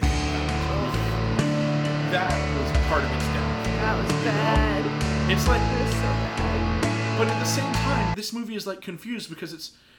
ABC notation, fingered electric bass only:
X:1
M:6/8
L:1/8
Q:3/8=44
K:Dlyd
V:1 name="Fingered electric bass" clef=bass
D,,2 A,,, D,2 D,, | D,,2 A,,, D,2 D,, | A,,,2 E,,, A,,2 A,,, |]